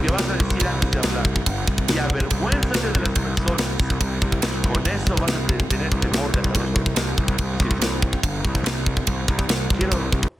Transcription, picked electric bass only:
0, 0, Header, 1, 2, 480
1, 0, Start_track
1, 0, Tempo, 422833
1, 694, Time_signature, 4, 2, 24, 8
1, 11672, End_track
2, 0, Start_track
2, 0, Title_t, "Picked electric bass"
2, 0, Program_c, 0, 34
2, 0, Note_on_c, 0, 36, 80
2, 169, Note_off_c, 0, 36, 0
2, 208, Note_on_c, 0, 36, 80
2, 407, Note_off_c, 0, 36, 0
2, 451, Note_on_c, 0, 36, 88
2, 649, Note_off_c, 0, 36, 0
2, 692, Note_on_c, 0, 36, 91
2, 890, Note_off_c, 0, 36, 0
2, 932, Note_on_c, 0, 36, 85
2, 1130, Note_off_c, 0, 36, 0
2, 1179, Note_on_c, 0, 36, 85
2, 1571, Note_off_c, 0, 36, 0
2, 1663, Note_on_c, 0, 31, 95
2, 1857, Note_off_c, 0, 31, 0
2, 1905, Note_on_c, 0, 36, 88
2, 2099, Note_off_c, 0, 36, 0
2, 2151, Note_on_c, 0, 36, 81
2, 2540, Note_off_c, 0, 36, 0
2, 2622, Note_on_c, 0, 36, 93
2, 2818, Note_off_c, 0, 36, 0
2, 2861, Note_on_c, 0, 36, 87
2, 3057, Note_off_c, 0, 36, 0
2, 3107, Note_on_c, 0, 36, 87
2, 3302, Note_off_c, 0, 36, 0
2, 3348, Note_on_c, 0, 36, 92
2, 3543, Note_off_c, 0, 36, 0
2, 3582, Note_on_c, 0, 36, 88
2, 3779, Note_off_c, 0, 36, 0
2, 3831, Note_on_c, 0, 36, 88
2, 4025, Note_off_c, 0, 36, 0
2, 4062, Note_on_c, 0, 36, 85
2, 4259, Note_off_c, 0, 36, 0
2, 4306, Note_on_c, 0, 36, 90
2, 4502, Note_off_c, 0, 36, 0
2, 4545, Note_on_c, 0, 36, 85
2, 4741, Note_off_c, 0, 36, 0
2, 4792, Note_on_c, 0, 36, 96
2, 4986, Note_off_c, 0, 36, 0
2, 5027, Note_on_c, 0, 36, 86
2, 5420, Note_off_c, 0, 36, 0
2, 5512, Note_on_c, 0, 31, 94
2, 5706, Note_off_c, 0, 31, 0
2, 5750, Note_on_c, 0, 36, 74
2, 5946, Note_off_c, 0, 36, 0
2, 5983, Note_on_c, 0, 36, 87
2, 6378, Note_off_c, 0, 36, 0
2, 6476, Note_on_c, 0, 36, 87
2, 6669, Note_off_c, 0, 36, 0
2, 6716, Note_on_c, 0, 36, 93
2, 6909, Note_off_c, 0, 36, 0
2, 6936, Note_on_c, 0, 36, 88
2, 7137, Note_off_c, 0, 36, 0
2, 7191, Note_on_c, 0, 36, 84
2, 7386, Note_off_c, 0, 36, 0
2, 7434, Note_on_c, 0, 36, 94
2, 7628, Note_off_c, 0, 36, 0
2, 7671, Note_on_c, 0, 36, 78
2, 7865, Note_off_c, 0, 36, 0
2, 7900, Note_on_c, 0, 36, 76
2, 8099, Note_off_c, 0, 36, 0
2, 8152, Note_on_c, 0, 36, 96
2, 8346, Note_off_c, 0, 36, 0
2, 8385, Note_on_c, 0, 36, 85
2, 8581, Note_off_c, 0, 36, 0
2, 8624, Note_on_c, 0, 36, 94
2, 8820, Note_off_c, 0, 36, 0
2, 8846, Note_on_c, 0, 36, 91
2, 9245, Note_off_c, 0, 36, 0
2, 9343, Note_on_c, 0, 31, 89
2, 9539, Note_off_c, 0, 31, 0
2, 9590, Note_on_c, 0, 36, 93
2, 9782, Note_off_c, 0, 36, 0
2, 9825, Note_on_c, 0, 36, 88
2, 10214, Note_off_c, 0, 36, 0
2, 10302, Note_on_c, 0, 36, 102
2, 10496, Note_off_c, 0, 36, 0
2, 10537, Note_on_c, 0, 36, 85
2, 10733, Note_off_c, 0, 36, 0
2, 10768, Note_on_c, 0, 36, 95
2, 10966, Note_off_c, 0, 36, 0
2, 11013, Note_on_c, 0, 36, 95
2, 11209, Note_off_c, 0, 36, 0
2, 11258, Note_on_c, 0, 36, 86
2, 11451, Note_off_c, 0, 36, 0
2, 11492, Note_on_c, 0, 36, 93
2, 11672, Note_off_c, 0, 36, 0
2, 11672, End_track
0, 0, End_of_file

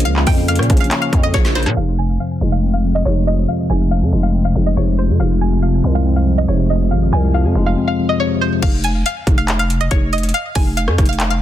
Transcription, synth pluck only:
0, 0, Header, 1, 2, 480
1, 0, Start_track
1, 0, Key_signature, -4, "minor"
1, 0, Tempo, 428571
1, 62, Time_signature, 4, 2, 24, 8
1, 12788, End_track
2, 0, Start_track
2, 0, Title_t, "Synth pluck"
2, 0, Program_c, 0, 84
2, 57, Note_on_c, 0, 77, 104
2, 268, Note_off_c, 0, 77, 0
2, 300, Note_on_c, 0, 79, 90
2, 510, Note_off_c, 0, 79, 0
2, 541, Note_on_c, 0, 77, 81
2, 880, Note_off_c, 0, 77, 0
2, 900, Note_on_c, 0, 77, 79
2, 1110, Note_off_c, 0, 77, 0
2, 1139, Note_on_c, 0, 77, 74
2, 1349, Note_off_c, 0, 77, 0
2, 1382, Note_on_c, 0, 75, 80
2, 1487, Note_off_c, 0, 75, 0
2, 1502, Note_on_c, 0, 73, 80
2, 1711, Note_off_c, 0, 73, 0
2, 1739, Note_on_c, 0, 72, 87
2, 1949, Note_off_c, 0, 72, 0
2, 1979, Note_on_c, 0, 77, 97
2, 2189, Note_off_c, 0, 77, 0
2, 2223, Note_on_c, 0, 80, 85
2, 2432, Note_off_c, 0, 80, 0
2, 2465, Note_on_c, 0, 77, 78
2, 2802, Note_off_c, 0, 77, 0
2, 2822, Note_on_c, 0, 77, 74
2, 3031, Note_off_c, 0, 77, 0
2, 3063, Note_on_c, 0, 77, 81
2, 3272, Note_off_c, 0, 77, 0
2, 3302, Note_on_c, 0, 75, 75
2, 3406, Note_off_c, 0, 75, 0
2, 3419, Note_on_c, 0, 73, 85
2, 3629, Note_off_c, 0, 73, 0
2, 3663, Note_on_c, 0, 75, 87
2, 3872, Note_off_c, 0, 75, 0
2, 3901, Note_on_c, 0, 77, 98
2, 4111, Note_off_c, 0, 77, 0
2, 4141, Note_on_c, 0, 80, 86
2, 4350, Note_off_c, 0, 80, 0
2, 4381, Note_on_c, 0, 77, 78
2, 4720, Note_off_c, 0, 77, 0
2, 4738, Note_on_c, 0, 77, 75
2, 4949, Note_off_c, 0, 77, 0
2, 4980, Note_on_c, 0, 77, 80
2, 5190, Note_off_c, 0, 77, 0
2, 5224, Note_on_c, 0, 75, 78
2, 5327, Note_off_c, 0, 75, 0
2, 5340, Note_on_c, 0, 73, 79
2, 5550, Note_off_c, 0, 73, 0
2, 5583, Note_on_c, 0, 72, 83
2, 5792, Note_off_c, 0, 72, 0
2, 5823, Note_on_c, 0, 77, 101
2, 6032, Note_off_c, 0, 77, 0
2, 6062, Note_on_c, 0, 80, 88
2, 6271, Note_off_c, 0, 80, 0
2, 6299, Note_on_c, 0, 77, 80
2, 6639, Note_off_c, 0, 77, 0
2, 6663, Note_on_c, 0, 77, 73
2, 6872, Note_off_c, 0, 77, 0
2, 6902, Note_on_c, 0, 77, 89
2, 7111, Note_off_c, 0, 77, 0
2, 7143, Note_on_c, 0, 75, 83
2, 7247, Note_off_c, 0, 75, 0
2, 7262, Note_on_c, 0, 73, 89
2, 7471, Note_off_c, 0, 73, 0
2, 7502, Note_on_c, 0, 75, 83
2, 7711, Note_off_c, 0, 75, 0
2, 7738, Note_on_c, 0, 77, 102
2, 7949, Note_off_c, 0, 77, 0
2, 7981, Note_on_c, 0, 80, 98
2, 8191, Note_off_c, 0, 80, 0
2, 8224, Note_on_c, 0, 77, 79
2, 8561, Note_off_c, 0, 77, 0
2, 8584, Note_on_c, 0, 77, 79
2, 8792, Note_off_c, 0, 77, 0
2, 8821, Note_on_c, 0, 77, 79
2, 9030, Note_off_c, 0, 77, 0
2, 9061, Note_on_c, 0, 75, 78
2, 9166, Note_off_c, 0, 75, 0
2, 9182, Note_on_c, 0, 73, 81
2, 9391, Note_off_c, 0, 73, 0
2, 9424, Note_on_c, 0, 72, 83
2, 9632, Note_off_c, 0, 72, 0
2, 9659, Note_on_c, 0, 77, 101
2, 9869, Note_off_c, 0, 77, 0
2, 9904, Note_on_c, 0, 80, 85
2, 10112, Note_off_c, 0, 80, 0
2, 10146, Note_on_c, 0, 77, 82
2, 10483, Note_off_c, 0, 77, 0
2, 10503, Note_on_c, 0, 77, 73
2, 10712, Note_off_c, 0, 77, 0
2, 10744, Note_on_c, 0, 77, 88
2, 10952, Note_off_c, 0, 77, 0
2, 10983, Note_on_c, 0, 75, 77
2, 11087, Note_off_c, 0, 75, 0
2, 11100, Note_on_c, 0, 73, 90
2, 11310, Note_off_c, 0, 73, 0
2, 11344, Note_on_c, 0, 75, 86
2, 11552, Note_off_c, 0, 75, 0
2, 11582, Note_on_c, 0, 77, 101
2, 11791, Note_off_c, 0, 77, 0
2, 11821, Note_on_c, 0, 80, 89
2, 12031, Note_off_c, 0, 80, 0
2, 12062, Note_on_c, 0, 77, 81
2, 12400, Note_off_c, 0, 77, 0
2, 12419, Note_on_c, 0, 77, 75
2, 12629, Note_off_c, 0, 77, 0
2, 12660, Note_on_c, 0, 77, 79
2, 12788, Note_off_c, 0, 77, 0
2, 12788, End_track
0, 0, End_of_file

